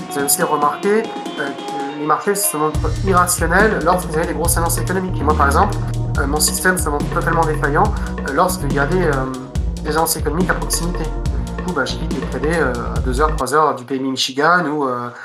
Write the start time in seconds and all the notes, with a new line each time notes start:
Already playing: D#2 D#3 A#3 D#4 F#4 A#4 F#5, riser
0.10 F#4
0.19 kick, snare
0.40 F#4, snare, closed hi-hat
0.62 kick, snare
0.73 F4
0.83 snare, closed hi-hat
1.04 G#4, kick, snare
1.16 snare
1.26 F4, snare, closed hi-hat
1.37 snare
1.47 kick, snare
1.58 G#4, snare
1.68 snare, closed hi-hat
1.80 snare, closed hi-hat
1.89 A#4, swell
2.44 F4
2.75 D#1 D#3 D#4 F4 F#4 A#4, kick, closed hi-hat, crash, sub drop
2.96 closed hi-hat
3.07 cross-stick
3.17 closed hi-hat
3.38 kick
3.60 A#1, snare, closed hi-hat
3.71 cross-stick
3.81 closed hi-hat
3.92 cross-stick
4.02 closed hi-hat
4.14 cross-stick
4.24 closed hi-hat
4.45 D#1, kick, closed hi-hat
4.66 closed hi-hat
4.77 cross-stick
4.87 closed hi-hat
5.09 D#1
5.20 D#2
5.30 snare, closed hi-hat
5.41 cross-stick
5.51 closed hi-hat
5.63 D#1, cross-stick
5.72 closed hi-hat
5.84 D#1
5.94 closed hi-hat
6.05 D#1
6.15 B1 B4, kick, closed hi-hat
6.36 closed hi-hat
6.48 cross-stick
6.58 closed hi-hat
6.79 kick
7.00 F#1, snare, closed hi-hat
7.12 cross-stick
7.21 closed hi-hat
7.33 cross-stick
7.43 closed hi-hat
7.54 cross-stick
7.64 closed hi-hat
7.85 B1, kick, closed hi-hat
7.97 closed hi-hat
8.06 closed hi-hat
8.18 cross-stick
8.28 closed hi-hat
8.49 B1
8.60 F#1
8.70 snare, closed hi-hat
8.82 cross-stick
8.92 closed hi-hat
9.03 cross-stick
9.13 closed hi-hat
9.34 closed hi-hat
9.55 A#1 D4 F4 A#4, kick, closed hi-hat
9.77 closed hi-hat
9.88 cross-stick
9.98 closed hi-hat
10.19 kick
10.40 F1, snare, closed hi-hat
10.52 cross-stick
10.62 closed hi-hat
10.73 cross-stick
10.83 closed hi-hat
10.95 cross-stick
11.04 closed hi-hat
11.26 A#1, kick, closed hi-hat
11.47 closed hi-hat
11.58 cross-stick
11.68 closed hi-hat
11.89 A#1
12.01 A#1
12.11 snare, closed hi-hat
12.22 cross-stick
12.32 closed hi-hat
12.43 A#1, cross-stick
12.53 closed hi-hat
12.65 A#1
12.75 closed hi-hat
12.86 A#1
12.96 G#1 D#4 G#4 B4, kick, closed hi-hat
13.17 closed hi-hat
13.29 cross-stick